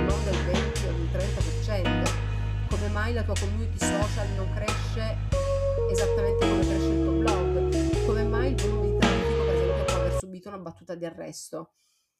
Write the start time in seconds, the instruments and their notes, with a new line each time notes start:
0.09 tonewheel organ C#2, kick, open hi-hat
0.32 snare
0.54 snare
0.75 tonewheel organ B1, closed hi-hat
1.20 open hi-hat
1.40 tonewheel organ G#1, kick, open hi-hat
1.85 hollow-body jazz guitar F3 B3 D#4
2.06 cross-stick, closed hi-hat
2.71 tonewheel organ F1, kick, open hi-hat
3.36 closed hi-hat
3.81 tonewheel organ F1, hollow-body jazz guitar F3 B3 D#4, open hi-hat
4.02 tonewheel organ G#1, kick, open hi-hat
4.68 tonewheel organ G#1, cross-stick, closed hi-hat
5.32 tonewheel organ F#1 C#5, kick, open hi-hat
5.78 tonewheel organ A#4
5.98 closed hi-hat
6.41 hollow-body jazz guitar F#3 A#3 E4 G#4, tonewheel organ E4, open hi-hat
6.62 tonewheel organ C#2, kick, open hi-hat
7.27 tonewheel organ F#4, cross-stick, closed hi-hat
7.72 tonewheel organ E4, open hi-hat
7.93 tonewheel organ A#1 G#4, kick, open hi-hat
8.39 tonewheel organ F#4
8.58 tonewheel organ G#4, closed hi-hat
9.02 hollow-body jazz guitar F#3 A#3 E4 G#4, tonewheel organ A#4, snare, ride
9.23 tonewheel organ C#2
9.69 tonewheel organ C#5
9.88 tonewheel organ B1, cross-stick, closed hi-hat